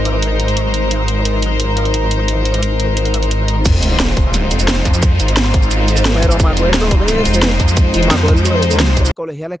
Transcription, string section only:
0, 0, Header, 1, 2, 480
1, 0, Start_track
1, 0, Key_signature, -4, "minor"
1, 0, Tempo, 342857
1, 1275, Time_signature, 4, 2, 24, 8
1, 12761, End_track
2, 0, Start_track
2, 0, Title_t, "String section"
2, 0, Program_c, 0, 48
2, 0, Note_on_c, 0, 56, 74
2, 0, Note_on_c, 0, 63, 72
2, 0, Note_on_c, 0, 70, 70
2, 0, Note_on_c, 0, 72, 86
2, 5059, Note_off_c, 0, 70, 0
2, 5059, Note_off_c, 0, 72, 0
2, 5060, Note_off_c, 0, 56, 0
2, 5060, Note_off_c, 0, 63, 0
2, 5115, Note_on_c, 0, 56, 83
2, 5116, Note_on_c, 0, 63, 76
2, 5116, Note_on_c, 0, 65, 76
2, 5116, Note_on_c, 0, 72, 89
2, 12740, Note_off_c, 0, 65, 0
2, 12761, Note_off_c, 0, 56, 0
2, 12761, Note_off_c, 0, 63, 0
2, 12761, Note_off_c, 0, 72, 0
2, 12761, End_track
0, 0, End_of_file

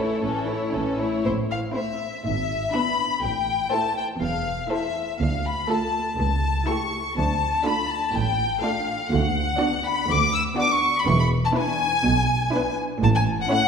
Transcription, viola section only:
0, 0, Header, 1, 2, 480
1, 0, Start_track
1, 0, Tempo, 505476
1, 1184, Time_signature, 4, 2, 24, 8
1, 1663, Tempo, 493827
1, 4543, Tempo, 488998
1, 13335, End_track
2, 0, Start_track
2, 0, Title_t, "Viola section"
2, 0, Program_c, 0, 48
2, 0, Note_on_c, 0, 57, 31
2, 0, Note_on_c, 0, 64, 34
2, 228, Note_off_c, 0, 64, 0
2, 228, Note_on_c, 0, 52, 35
2, 229, Note_off_c, 0, 57, 0
2, 229, Note_on_c, 0, 61, 35
2, 449, Note_off_c, 0, 52, 0
2, 450, Note_off_c, 0, 61, 0
2, 468, Note_on_c, 0, 64, 33
2, 469, Note_on_c, 0, 57, 31
2, 705, Note_off_c, 0, 64, 0
2, 705, Note_on_c, 0, 52, 33
2, 705, Note_on_c, 0, 61, 31
2, 706, Note_off_c, 0, 57, 0
2, 942, Note_on_c, 0, 57, 33
2, 942, Note_on_c, 0, 64, 33
2, 945, Note_off_c, 0, 52, 0
2, 945, Note_off_c, 0, 61, 0
2, 1183, Note_off_c, 0, 57, 0
2, 1183, Note_off_c, 0, 64, 0
2, 1658, Note_on_c, 0, 57, 48
2, 1658, Note_on_c, 0, 60, 49
2, 2019, Note_off_c, 0, 57, 0
2, 2019, Note_off_c, 0, 60, 0
2, 2623, Note_on_c, 0, 59, 52
2, 2625, Note_on_c, 0, 62, 50
2, 2979, Note_off_c, 0, 59, 0
2, 2980, Note_off_c, 0, 62, 0
2, 3577, Note_on_c, 0, 57, 51
2, 3579, Note_on_c, 0, 64, 54
2, 3936, Note_off_c, 0, 57, 0
2, 3937, Note_off_c, 0, 64, 0
2, 4535, Note_on_c, 0, 64, 51
2, 4536, Note_on_c, 0, 57, 49
2, 4897, Note_off_c, 0, 64, 0
2, 4898, Note_off_c, 0, 57, 0
2, 5504, Note_on_c, 0, 57, 54
2, 5504, Note_on_c, 0, 65, 52
2, 5863, Note_off_c, 0, 57, 0
2, 5863, Note_off_c, 0, 65, 0
2, 6467, Note_on_c, 0, 64, 53
2, 6468, Note_on_c, 0, 57, 56
2, 6825, Note_off_c, 0, 64, 0
2, 6826, Note_off_c, 0, 57, 0
2, 7424, Note_on_c, 0, 57, 53
2, 7427, Note_on_c, 0, 62, 54
2, 7782, Note_off_c, 0, 57, 0
2, 7784, Note_off_c, 0, 62, 0
2, 8387, Note_on_c, 0, 57, 57
2, 8391, Note_on_c, 0, 62, 62
2, 8742, Note_off_c, 0, 57, 0
2, 8744, Note_off_c, 0, 62, 0
2, 9338, Note_on_c, 0, 59, 60
2, 9341, Note_on_c, 0, 62, 60
2, 9699, Note_off_c, 0, 59, 0
2, 9700, Note_off_c, 0, 62, 0
2, 10301, Note_on_c, 0, 62, 62
2, 10303, Note_on_c, 0, 59, 67
2, 10659, Note_off_c, 0, 62, 0
2, 10661, Note_off_c, 0, 59, 0
2, 11258, Note_on_c, 0, 59, 63
2, 11259, Note_on_c, 0, 62, 66
2, 11617, Note_off_c, 0, 59, 0
2, 11618, Note_off_c, 0, 62, 0
2, 12222, Note_on_c, 0, 59, 62
2, 12225, Note_on_c, 0, 62, 66
2, 12577, Note_off_c, 0, 59, 0
2, 12579, Note_off_c, 0, 62, 0
2, 13177, Note_on_c, 0, 57, 59
2, 13178, Note_on_c, 0, 61, 65
2, 13335, Note_off_c, 0, 57, 0
2, 13335, Note_off_c, 0, 61, 0
2, 13335, End_track
0, 0, End_of_file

